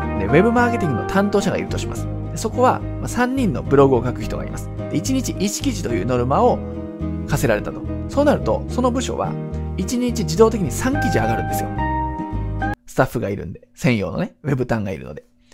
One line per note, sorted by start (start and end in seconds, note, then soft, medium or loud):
0.00 0.53 D#2 loud
0.00 0.16 D#3 medium
0.00 0.17 G3 medium
0.00 0.17 A#3 medium
0.00 0.28 D#4 medium
0.00 1.95 A#4 medium
0.00 1.95 F5 medium
0.00 1.95 G5 medium
0.00 1.92 D#6 medium
0.04 0.15 F4 medium
0.16 0.28 A#3 medium
0.16 0.29 F4 medium
0.21 0.28 G3 soft
0.27 0.54 D#3 medium
0.27 0.55 G3 medium
0.27 0.56 A#3 medium
0.27 0.57 F4 medium
0.55 1.65 G2 medium
0.55 0.99 D#3 medium
0.55 1.00 G3 medium
0.55 0.99 A#3 medium
0.55 0.83 F4 medium
0.55 0.96 F4 medium
0.84 1.64 G4 medium
0.97 1.12 A#3 soft
0.97 1.11 F4 medium
1.02 1.11 G3 soft
1.10 1.37 D#3 medium
1.10 1.38 G3 medium
1.10 1.39 A#3 medium
1.10 1.40 F4 medium
1.39 1.65 D#3 medium
1.39 1.67 G3 medium
1.39 1.68 A#3 medium
1.39 1.69 F4 medium
1.66 1.91 G1 medium
1.66 1.83 D#3 medium
1.66 1.84 G3 medium
1.66 1.83 A#3 medium
1.70 1.81 F4 medium
1.82 1.96 G3 soft
1.82 1.96 A#3 medium
1.82 1.95 F4 medium
1.95 2.54 G#1 medium
1.95 2.24 G#2 medium
1.95 2.22 D#3 medium
1.95 2.24 G3 medium
1.95 2.25 C4 medium
1.95 2.25 D#4 medium
2.23 2.52 D#3 medium
2.23 2.53 G3 medium
2.23 2.53 C4 medium
2.27 2.53 D#4 medium
2.52 2.80 G#2 medium
2.52 2.75 G#2 medium
2.52 2.78 D#3 medium
2.52 2.79 G3 medium
2.52 2.80 C4 medium
2.52 2.81 D#4 medium
2.79 3.15 G#1 medium
2.79 3.06 D#3 medium
2.79 3.08 G3 medium
2.79 3.09 C4 medium
2.79 3.09 D#4 medium
3.07 3.23 D#3 medium
3.07 3.24 G3 medium
3.07 3.24 C4 medium
3.07 3.22 D#4 medium
3.23 3.37 G3 soft
3.23 3.37 C4 soft
3.23 3.36 D#4 medium
3.35 3.59 G#1 medium
3.35 3.64 D#3 medium
3.35 3.65 G3 medium
3.35 3.65 C4 medium
3.40 3.66 D#4 medium
3.65 3.87 G1 medium
3.65 3.92 G#2 medium
3.65 3.91 D#3 medium
3.65 3.92 G3 medium
3.65 3.93 C4 medium
3.65 3.94 D#4 medium
3.92 4.15 G1 medium
3.92 4.08 D#3 medium
3.92 4.08 G3 medium
3.92 4.08 C4 medium
3.92 4.06 D#4 medium
4.07 4.21 G3 soft
4.07 4.21 C4 soft
4.07 4.20 D#4 soft
4.20 4.79 G#1 medium
4.20 4.48 G#2 medium
4.20 4.47 D#3 medium
4.20 4.48 G3 medium
4.20 4.49 C4 medium
4.20 4.49 D#4 medium
4.48 4.76 D#3 medium
4.48 4.77 G3 medium
4.48 4.78 C4 medium
4.48 4.78 D#4 medium
4.77 5.05 G#2 medium
4.77 4.99 G#2 medium
4.77 5.03 D#3 medium
4.77 5.04 G3 medium
4.77 5.06 C4 medium
4.77 5.06 D#4 medium
5.04 5.40 G#1 medium
5.04 5.31 D#3 medium
5.04 5.32 G3 medium
5.04 5.33 C4 medium
5.08 5.34 D#4 medium
5.32 5.47 D#3 medium
5.32 5.48 G3 medium
5.32 5.47 C4 medium
5.32 5.45 D#4 medium
5.46 5.59 G3 soft
5.46 5.60 C4 soft
5.46 5.60 D#4 medium
5.59 5.83 G#1 medium
5.59 5.86 D#3 medium
5.59 5.87 G3 medium
5.59 5.87 C4 medium
5.59 5.88 D#4 medium
5.87 6.11 G1 medium
5.87 6.16 G#2 medium
5.87 6.13 D#3 medium
5.87 6.15 G3 medium
5.87 6.16 C4 medium
5.87 6.17 D#4 medium
6.14 6.84 E1 medium
6.14 6.30 E3 medium
6.14 6.31 G#3 medium
6.14 6.31 B3 medium
6.18 6.29 D#4 medium
6.30 6.43 G#3 soft
6.30 6.44 B3 soft
6.30 6.44 D#4 medium
6.43 6.70 E3 medium
6.43 6.72 G#3 medium
6.43 6.73 B3 medium
6.43 6.73 D#4 medium
6.72 6.98 E3 medium
6.72 7.00 G#3 medium
6.72 7.00 B3 medium
6.76 7.01 D#4 medium
7.00 7.23 E2 medium
7.00 7.27 E3 medium
7.00 7.29 G#3 medium
7.00 7.29 B3 medium
7.00 7.29 D#4 medium
7.28 7.63 G#1 medium
7.28 7.54 E3 medium
7.28 7.56 G#3 medium
7.28 7.57 B3 medium
7.32 7.58 D#4 medium
7.55 7.71 E3 medium
7.55 7.72 G#3 medium
7.55 7.71 B3 medium
7.55 7.70 D#4 medium
7.71 7.84 G#3 soft
7.71 7.85 B3 soft
7.71 7.84 D#4 medium
7.84 8.06 E1 medium
7.84 8.10 E3 medium
7.84 8.11 G#3 medium
7.84 8.12 B3 medium
7.88 8.13 D#4 medium
8.12 8.35 E1 medium
8.12 8.39 E3 medium
8.12 8.40 G#3 medium
8.12 8.41 B3 medium
8.12 8.41 D#4 medium
8.40 8.63 C#2 medium
8.40 8.56 E3 medium
8.40 8.57 G#3 medium
8.40 8.57 B3 medium
8.40 8.55 D#4 medium
8.56 8.70 B3 soft
8.56 8.69 D#4 medium
8.60 8.69 G#3 soft
8.68 9.13 D#2 medium
8.68 8.95 D#3 medium
8.68 8.96 G3 medium
8.68 8.97 A#3 medium
8.68 8.98 F4 medium
8.96 9.24 D#3 medium
8.96 9.24 G3 medium
8.96 9.25 A#3 medium
8.96 9.26 F4 medium
9.24 9.47 D#3 medium
9.24 9.49 D#3 medium
9.24 9.51 G3 medium
9.24 9.52 A#3 medium
9.24 9.53 F4 medium
9.51 9.87 D#2 medium
9.51 9.78 D#3 medium
9.51 9.79 G3 medium
9.51 9.81 A#3 medium
9.51 9.82 F4 medium
9.80 9.95 D#3 medium
9.80 9.96 G3 medium
9.80 9.96 A#3 medium
9.80 9.95 F4 medium
9.96 10.09 G3 soft
9.96 10.09 A#3 soft
9.96 10.08 F4 medium
10.08 10.31 D#2 medium
10.08 10.34 D#3 medium
10.08 10.36 G3 medium
10.08 10.37 A#3 medium
10.12 10.37 F4 medium
10.36 10.58 C#2 medium
10.36 10.62 D#3 medium
10.36 10.64 G3 medium
10.36 10.65 A#3 medium
10.36 10.65 F4 medium
10.63 10.87 G1 medium
10.63 10.79 D#3 medium
10.63 10.80 G3 medium
10.63 10.79 A#3 medium
10.68 10.76 F4 medium
10.78 10.92 A#3 soft
10.78 10.91 F4 medium
10.82 10.91 G3 soft
10.91 11.72 G#1 loud
10.91 11.19 G#2 medium
10.91 11.18 D#3 medium
10.91 11.20 G3 medium
10.91 11.20 C4 medium
10.91 11.21 D#4 medium
10.95 11.21 G5 medium
11.19 11.35 D#3 medium
11.19 11.36 G3 medium
11.19 11.36 C4 medium
11.19 11.34 D#4 medium
11.19 11.73 G5 medium
11.35 11.49 C4 medium
11.35 11.48 D#4 medium
11.39 11.48 G3 soft
11.47 11.76 G#2 medium
11.47 11.75 D#3 medium
11.47 11.76 G3 medium
11.47 11.77 C4 medium
11.47 11.77 D#4 medium
11.76 12.11 C2 medium
11.76 12.19 D#3 medium
11.76 12.20 G3 medium
11.76 12.20 C4 medium
11.76 12.17 D#4 medium
11.76 12.29 A#5 loud
12.18 12.33 C4 soft
12.18 12.31 D#4 medium
12.22 12.31 G3 soft
12.30 12.74 G#1 loud
12.30 12.59 D#3 medium
12.30 12.60 G3 medium
12.30 12.60 C4 medium
12.35 12.61 D#4 medium
12.59 12.74 G#2 medium
12.59 12.74 D#3 medium
12.59 12.74 G3 medium
12.59 12.74 C4 medium
12.59 12.74 D#4 medium
12.59 12.74 G#5 loud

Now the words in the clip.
で、ウェブマーケティングの担当者がいるとします。でそこは、ま、3人のブログを書く人がいます。で、1日1記事というノルマを 課せられたと。そうなると、その部署は、1日自動的に3記事上がるんですよ。ね。スタッフがいるんで、専用のね、ウェブ端がいるので。